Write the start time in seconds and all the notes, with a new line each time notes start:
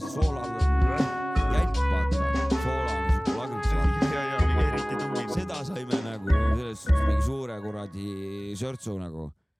Already playing: B3 C#4 D#4 E4 C#5
0.06 maracas
0.22 F#4, kick, closed hi-hat, maracas
0.44 closed hi-hat
0.59 C#2, closed hi-hat, maracas
0.81 kick, maracas
0.97 snare, closed hi-hat, maracas
1.35 G#1 A3 D#4 G#4 C#5, kick, closed hi-hat, maracas
1.57 kick, maracas
1.74 C#2 B4, closed hi-hat, maracas
2.12 C#5, closed hi-hat, low conga, maracas
2.33 snare, maracas
2.50 A4, snare, closed hi-hat, maracas
2.88 closed hi-hat, maracas
3.09 kick, maracas
3.25 G#4, snare, closed hi-hat, maracas
3.34 A4
3.43 G#4, maracas
3.63 G#1, closed hi-hat, maracas
3.84 kick, low conga, maracas
4.01 snare, closed hi-hat, maracas
4.38 D#2 G#3 D#4 F#4, kick, closed hi-hat, maracas
4.42 B4
4.61 kick, maracas
4.77 closed hi-hat, maracas
4.99 closed hi-hat, maracas
5.15 closed hi-hat, maracas
5.37 low conga, maracas
5.53 closed hi-hat, maracas
5.75 maracas
5.91 snare, closed hi-hat, maracas
6.13 maracas
6.27 C#2 B3 D#4 C#5, kick
6.31 E4 C#5
6.86 C#2 B3 D#4 C#5, kick
6.91 E4 C#5